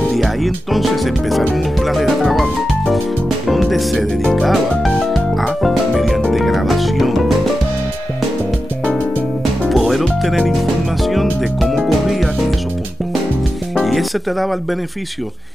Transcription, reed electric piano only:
0.00 0.24 A#3 medium
0.00 0.24 C4 medium
0.00 0.24 D#4 medium
0.00 0.24 G4 medium
0.00 0.25 G#4 medium
0.00 0.13 A#4 loud
0.70 1.11 G3 medium
0.70 1.12 A3 medium
0.70 1.03 C4 medium
0.70 1.12 D#4 medium
0.70 0.86 A4 medium
0.87 1.02 A4 medium
1.04 1.17 C4 medium
1.19 1.30 D#4 medium
1.30 1.46 G3 medium
1.30 1.46 A3 medium
1.30 1.47 C4 medium
1.30 1.47 D#4 medium
1.30 1.47 A4 medium
1.34 1.48 G4 medium
1.50 1.64 F#4 medium
1.65 1.79 A4 medium
1.79 1.94 C5 loud
1.96 2.10 D#5 loud
2.08 2.60 F#3 medium
2.08 2.60 C4 medium
2.08 2.61 D4 medium
2.08 2.61 D#4 medium
2.08 2.61 A4 medium
2.08 2.20 D5 medium
2.21 2.30 F#5 medium
2.31 2.40 A5 loud
2.39 2.55 C6 loud
2.57 2.71 A#5 loud
2.71 2.86 A5 medium
2.86 3.27 G3 medium
2.86 3.27 A#3 medium
2.86 3.27 D4 medium
2.86 3.27 F4 medium
2.86 3.27 A#4 medium
2.86 2.96 D5 medium
3.47 3.99 G3 medium
3.47 3.99 A#3 medium
3.47 3.99 D4 medium
3.47 3.99 F4 medium
3.47 3.99 C5 medium
4.10 4.24 F4 medium
4.24 4.66 G3 medium
4.24 4.66 A#3 medium
4.24 4.66 D4 medium
4.24 4.66 F4 medium
4.24 4.39 A4 medium
4.24 4.66 C5 medium
4.41 4.55 D5 medium
4.56 4.70 E5 medium
4.71 4.85 F5 medium
4.85 5.37 G3 medium
4.85 5.37 A#3 medium
4.85 5.37 D4 medium
4.85 5.38 F4 medium
4.85 5.38 A#4 medium
4.85 5.01 G5 loud
5.02 5.16 E5 loud
5.17 5.32 F5 loud
5.33 5.47 A4 medium
5.48 5.63 D5 medium
5.61 6.03 G3 medium
5.61 6.03 A#3 medium
5.61 6.03 D4 medium
5.61 6.04 F4 medium
5.61 6.04 C5 medium
5.61 5.78 F5 loud
5.80 5.94 E5 loud
5.95 6.09 D5 medium
6.09 6.24 C5 medium
6.24 6.75 G3 medium
6.24 6.75 A#3 medium
6.24 6.56 D4 medium
6.24 6.69 F4 medium
6.24 6.39 A4 medium
6.24 6.40 A#4 medium
6.41 6.55 A#4 medium
6.57 6.71 D4 medium
6.70 6.85 F4 medium
6.88 7.01 A4 medium
7.00 7.52 G3 medium
7.00 7.52 A#3 medium
7.00 7.52 D4 medium
7.00 7.52 F4 medium
7.00 7.52 A#4 medium
7.19 7.32 B4 medium
7.33 7.48 C5 medium
7.50 7.63 D5 medium
7.64 8.82 D#5 medium
8.22 8.64 G3 medium
8.22 8.65 A#3 medium
8.22 8.65 C4 medium
8.22 8.65 D#4 medium
8.22 8.65 A#4 medium
8.84 9.36 G3 medium
8.84 9.37 C4 medium
8.84 9.36 D4 medium
8.84 9.37 D#4 medium
8.84 9.37 A4 loud
9.60 10.07 G3 medium
9.60 10.07 C4 medium
9.60 10.07 D4 medium
9.60 10.08 D#4 medium
9.60 10.08 F4 medium
10.10 10.97 F5 medium
10.37 10.80 G3 medium
10.37 10.80 A#3 medium
10.37 10.80 C#4 medium
10.37 10.80 F4 medium
10.37 10.80 A#4 medium
10.98 11.30 G3 medium
10.98 11.30 A#3 medium
10.98 11.31 C#4 medium
10.98 11.31 F4 medium
10.98 11.31 A4 medium
10.98 11.58 D#5 medium
11.62 11.92 E5 loud
11.76 12.18 E3 medium
11.76 12.18 A#3 medium
11.76 12.18 C4 medium
11.76 12.18 D#4 medium
11.76 12.19 G#4 medium
11.94 12.82 D#5 medium
12.38 12.54 E3 medium
12.38 12.53 A#3 medium
12.38 12.54 C4 medium
12.38 12.54 D#4 medium
12.38 12.54 A#4 medium
13.14 13.56 F3 medium
13.14 13.56 G#3 medium
13.14 13.57 C4 medium
13.14 13.57 D#4 medium
13.14 13.57 G4 medium
13.75 14.08 F3 loud
13.75 14.08 G#3 medium
13.75 14.08 C4 medium
13.75 14.08 D#4 medium
13.75 14.08 G4 loud

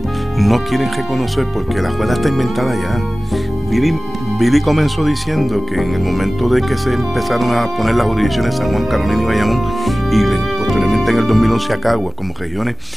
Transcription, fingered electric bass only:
0.04 0.62 F1 medium
0.69 muted fingered electric bass stroke soft
1.27 1.63 G1 medium
1.68 2.41 F1 loud
2.91 3.28 G1 medium
3.31 3.89 F1 medium
3.96 muted fingered electric bass stroke soft
4.54 5.56 G1 medium
5.78 6.14 F1 medium
6.19 6.55 G1 medium
6.60 7.18 F1 medium
7.25 muted fingered electric bass stroke soft
7.83 8.19 G1 medium
8.25 8.45 C2 medium
8.47 8.62 C3 medium
8.65 8.86 C2 medium
8.89 9.06 C#2 medium
9.06 9.42 D#2 medium
9.47 9.68 G#1 medium
9.87 10.45 A#1 loud
10.52 muted fingered electric bass stroke soft
10.68 11.05 G1 medium
11.33 11.48 G#1 medium
11.90 muted fingered electric bass stroke soft

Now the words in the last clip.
no quieren reconocer porque la jueza está inventada ya. Billy, Billy, comenzó diciendo que en el momento de que se empezaron a poner las jurisdicciones de San Juan, Carolina y Bayamón y posteriormente en el 2011 a Caguas como regiones